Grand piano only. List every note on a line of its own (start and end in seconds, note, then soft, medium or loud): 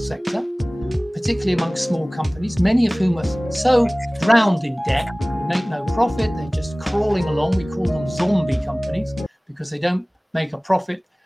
0.59 0.86 C#3 medium
0.59 0.86 G#3 medium
0.59 0.87 A#3 medium
0.59 0.87 C4 medium
0.59 0.87 F4 medium
1.57 2.24 C#3 medium
1.57 2.24 G#3 medium
1.57 2.25 A#3 medium
1.57 2.25 C4 medium
1.57 1.68 D#4 medium
1.66 2.29 F4 medium
3.22 3.49 D#3 medium
3.22 3.50 F#3 medium
3.22 3.50 G#3 medium
3.22 3.50 C#4 medium
3.22 3.51 F4 medium
4.21 4.48 D#3 medium
4.21 4.48 F#3 medium
4.21 4.49 G#3 medium
4.21 4.49 C#4 medium
4.21 4.50 F4 medium
5.19 5.71 C#3 medium
5.19 5.71 G#3 medium
5.19 5.72 A#3 medium
5.19 5.72 C4 medium
5.19 5.72 F4 medium
5.85 6.37 D#3 medium
5.85 6.37 F#3 medium
5.85 6.38 A#3 medium
5.85 6.38 C#4 medium
5.85 6.38 F4 medium
6.52 6.84 D#5 medium
6.85 7.18 C5 medium
6.85 7.17 D#5 medium
6.85 7.17 F#5 medium
7.20 7.41 G#4 medium
7.20 7.40 C5 medium
7.20 7.50 A#5 medium
7.41 7.73 F#4 medium
7.41 7.72 A#4 medium
7.83 8.10 D#3 medium
7.83 8.11 F#3 medium
7.83 8.11 G#3 medium
7.83 8.12 C#4 medium
7.83 8.12 F4 medium
9.16 9.26 D#3 medium
9.16 9.26 F#3 medium
9.16 9.26 G#3 medium
9.16 9.26 C#4 medium
9.16 9.26 G#4 medium